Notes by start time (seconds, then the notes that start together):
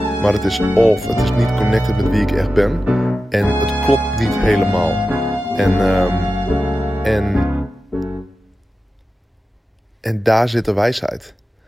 Already playing: C#2 C#3 F#3 A3 C#4 F#4 A4
0.06 G#5
0.47 F#5
0.59 F#1 F#2 F#3 A3 C#4 F#4 A4
0.96 G#1
1.02 A1 F5
1.10 A#1
1.16 B1 B2 F#3 B3 D4 A4 D5
1.44 F#5
2.02 F#1 F#2 F#3 B3 D4 A4
2.86 B1 B2 F#3 B3 D4 A4
3.41 C#2 C#3 F3 B3 C#4 F4 G#5
3.45 G#4
4.24 G#1 G#2 F3 B3 C#4 F4 F#5
4.28 G#4
4.54 F5
5.08 C#2 C#3 F3 B3 C#4 F4 G#4 F5
5.44 D#2
5.51 E2
5.57 F2
5.62 F#1 F#2 F#3 A3 C#4 F#4 A4
6.46 C#2 C#3 F#3 A3 C#4 F#4
6.50 A4
7.34 C#2 C#3 F3 B3 C#4 F4 G#4
7.92 F#1 F#2 A3 C#4 F#4 A4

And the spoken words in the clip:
Maar het is off, het is niet connected met wie ik echt ben. En het klopt niet helemaal. En, um, en, en daar zit de wijsheid.